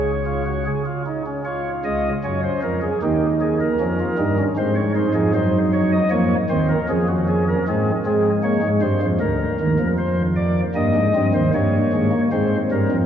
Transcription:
Already playing: C#2 C#3 G#4 C#5
0.26 F4
0.46 F#4
0.65 G#4
0.85 F4
1.06 D#4
1.26 C#4
1.45 F4 C#5
1.85 C#2 C#3 D#5
2.24 F#2 F#3 C#4 C#5
2.43 C5
2.62 F2 F3 A#4
2.82 G#4
3.02 D#2 D#3 D#4 G4
3.40 G#4
3.60 A#4
3.80 F2 F3 C#4
3.99 F4
4.18 G2 G3 D#4
4.38 C#4
4.57 G#2 G#3 C4 C5
4.76 C#5
4.95 D#4 C5
5.14 F2 F3 G#4
5.34 F#2 F#3 C5
5.73 C#5
5.92 D#5
6.10 F2 F3 A#3 C#5
6.49 D#2 D#3 C4 C5
6.69 A#4
6.89 F2 F3 C#4 G#4
7.08 F#4
7.28 G#4
7.48 A#4
7.68 G#2 G#3 C4 G#4
8.06 G#3 C4 G#4
8.44 A#3 C#5
8.63 G#2 G#3
8.81 G2 G3 C5
9.02 F2 F3
9.20 D2 D3 A#4
9.60 D#2 D#3
9.79 F2 F3
9.98 C5
10.36 D5
10.75 G2 G3 A#3 D#5
10.95 G#2 G#3
11.15 G2 G3 C4
11.34 D#2 D#3 C5
11.54 G2 G3 A#3 C#5
11.93 G#2 G#3
12.12 A#3
12.32 G#2 G#3 C4 C5
12.71 G2 G3 A#4
12.91 F2 F3

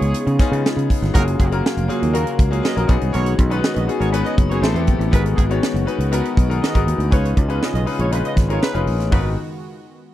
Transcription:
Already playing: C#3 G#3 B3 C#4 D#4 F4 G#4 C#5
0.01 C#2, closed hi-hat
0.14 closed hi-hat
0.27 C#3, closed hi-hat
0.39 B3 C#4 D#4 F4 G#4, kick, snare, closed hi-hat
0.52 C#3, closed hi-hat
0.66 snare
0.77 C#3, closed hi-hat
0.90 kick, open hi-hat
1.02 G1, snare, closed hi-hat
1.13 F#1 C#3 F#3 A#3 C#4 F4 F#4 G#4 A#4, kick, closed hi-hat
1.27 closed hi-hat
1.38 F#1 C#4 F4 G#4, kick, closed hi-hat
1.52 A#3 C#4 F4 F#4 A#4, closed hi-hat
1.66 snare
1.77 F1, closed hi-hat
1.88 A#3 C#4 F4 F#4 G#4, closed hi-hat
2.02 D#2, closed hi-hat
2.13 A#3 C#4 F4 F#4 A#4, closed hi-hat
2.27 closed hi-hat
2.39 C#2, kick, closed hi-hat
2.51 A#3 C#4 F4 F#4 G#4, closed hi-hat
2.63 G#4 B4 D#5, snare
2.75 A#1 A#3 C#4 F4 F#4 A#4, closed hi-hat
2.87 B1 D#3 G#3 B3 C#4 D#4 F#4 G#4, kick, closed hi-hat
3.01 C2, closed hi-hat
3.12 B1 F#4 A#4 C#5, closed hi-hat
3.26 closed hi-hat
3.38 B1, kick, closed hi-hat
3.49 B3 C#4 D#4 F#4 G#4 B4, closed hi-hat
3.63 G#4 B4 D#5, snare
3.73 A#1 G#4 B4 D#5, closed hi-hat
3.87 B3 C#4 D#4 F#4 G#4, closed hi-hat
3.99 G#1 F#4 A#4 C#5, closed hi-hat
4.12 B3 C#4 D#4 F#4 G#4 B4, closed hi-hat
4.25 G#4 B4 D#5, closed hi-hat
4.38 F#1, kick, closed hi-hat
4.49 B3 C#4 D#4 F#4 G#4 A#4 C#5, closed hi-hat
4.61 A1 E3 A3 B3 C4 E4 G4 A4 C5, snare
4.74 E2 B3 C4 E4 G4 A4, closed hi-hat
4.87 A#1, kick, closed hi-hat
4.99 A1, closed hi-hat
5.11 G#1 D#3 G#3 B3 D#4 F#4 G#4 A#4 B4, kick, closed hi-hat
5.26 closed hi-hat
5.35 G#1 B3 D#4 G#4, kick, closed hi-hat
5.50 B3 D#4 F#4 G#4 C#5, closed hi-hat
5.63 snare
5.74 F#1, closed hi-hat
5.86 B3 D#4 F#4 G#4 B4, closed hi-hat
5.98 C#2, closed hi-hat
6.11 B3 D#4 F#4 G#4 A#4 B4, closed hi-hat
6.25 closed hi-hat
6.37 B1, kick, closed hi-hat
6.49 B3 D#4 F#4 G#4 A#4, closed hi-hat
6.61 G#4 B4 D#5, snare
6.73 G#1 B3 D#4 F#4 G#4 A#4, kick, closed hi-hat
6.86 D#2, closed hi-hat
6.98 D2, closed hi-hat
7.11 C#2 C#3 C#4 D#4 F4 G#4 B4 C#5, kick, closed hi-hat
7.25 closed hi-hat
7.37 C#2, kick, closed hi-hat
7.49 C#4 D#4 F4 G#4 B4, closed hi-hat
7.62 G#4 B4 D#5, snare
7.73 B1 G#4 B4 D#5, closed hi-hat
7.85 C#4 D#4 F4 G#4 B4, open hi-hat
7.98 A#1 F4 G#4 C#5, closed hi-hat
8.11 C#4 D#4 F4 G#4 B4, closed hi-hat
8.25 G#4 B4 D#5, closed hi-hat
8.36 G#1, kick, snare, closed hi-hat
8.48 C#4 D#4 F4 G#4 A#4 C#5, closed hi-hat
8.62 F4 G#4 B4, snare
8.74 F1 C#4 D#4 F4 G#4 B4, closed hi-hat
8.87 A#1, open hi-hat
8.99 A1, snare, closed hi-hat
9.11 G#1 D#3 G#3 B3 D#4 F#4 G#4 A#4 B4, kick, floor tom, open hi-hat

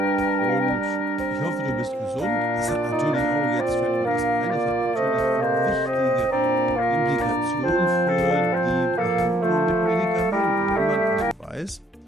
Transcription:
Already playing: G2 G3 D4 A#4 G5
0.28 A5
0.39 G5
0.49 F5
0.60 G5
0.69 D4
1.19 C4
2.19 A#2 D4 A#4 F5
2.68 F4 D5
2.92 D#4
3.14 D4 A#4 F5
3.59 A#2 C4 F4 D5
4.05 A#3 D4 A#4 F5
4.49 F4 D5
4.94 C3 A3 C5 D#5
5.41 A#3 A4 C5 D#5
5.86 C4 C5 D#5
6.31 A#2 C4 D4 D5 A#5
6.76 A#3 F4 A#4 F5
7.20 D4 D5 A#5
7.63 F3 C4 F4 C5 A5
8.07 A4 F5
8.31 D4
8.53 C4 F4 C5 A5
8.97 F3 A#3 A4 F5
9.41 A3 F4 C5 A5
9.86 A4 F5
10.32 G3 E4 A#4 G5
10.76 A3 G4 E5
11.21 A#3 E4 A#4 G5

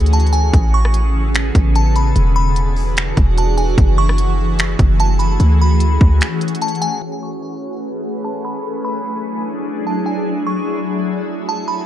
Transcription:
Already playing: D2 E3 C#4 F#4 G#4
0.06 closed hi-hat
0.13 A5, closed hi-hat
0.20 closed hi-hat
0.27 closed hi-hat
0.33 G#5, closed hi-hat
0.53 A1 C#3 B3 A4, kick, closed hi-hat
0.74 C#6
0.85 cross-stick
0.94 closed hi-hat
1.35 finger snap, closed hi-hat
1.55 A1, kick, closed hi-hat
1.75 A5, closed hi-hat
1.96 B5, closed hi-hat
2.15 E1 E3 D4 F#4, closed hi-hat
2.36 B5
2.56 closed hi-hat
2.76 open hi-hat
2.97 finger snap, closed hi-hat
3.17 E1, kick, closed hi-hat
3.38 A5, closed hi-hat
3.58 G#5, closed hi-hat
3.78 F#1 A3 F#4 G#4, kick, closed hi-hat
3.98 C#6
4.09 cross-stick
4.18 closed hi-hat
4.59 finger snap, closed hi-hat
4.79 F#1, kick, closed hi-hat
5.00 A5, closed hi-hat
5.19 B5, closed hi-hat
5.40 D2 C#4, closed hi-hat
5.62 B5
5.80 closed hi-hat
6.01 D2, kick
6.21 finger snap, closed hi-hat
6.41 closed hi-hat
6.48 closed hi-hat
6.55 closed hi-hat
6.61 A5, closed hi-hat
6.68 closed hi-hat
6.75 closed hi-hat
6.82 G#5, closed hi-hat
7.02 A3 C#4 G#4 B4
7.23 C#6
8.24 A5
8.45 B5
8.64 F#3 D4 E4
8.85 B5
9.87 A5
10.06 G#5
10.26 A3
10.47 C#6
11.49 A5
11.68 B5

